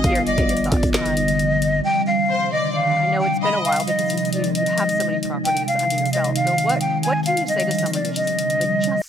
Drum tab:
HH |x--x--x--x--x-x-x-x--x--x--x--x--x--x-----x-----|------------------------------------------------|x-xxx-x--x--x-x-x-x--x--x--x--x--x--x-----x-----|x--x--x--x--x-x-x-x--x--x--x--x--x--x-----x-----|
CP |------------------------x-----------------------|------------------------------------------------|------------------------------------------------|------------------------------------------------|
SD |------------------------o-----------------------|------------------------------------------------|------------------------------------------------|------------------------------------------------|
BD |o--------o--------o--o--------------------------|------------------------------------------------|------------------------------------------------|------------------------------------------------|

HH |x--x--x--x--x-x-x-x--x--x--x--x--x--x-----x-----|
CP |------------------------------------------------|
SD |------------------------------------------------|
BD |------------------------------------------------|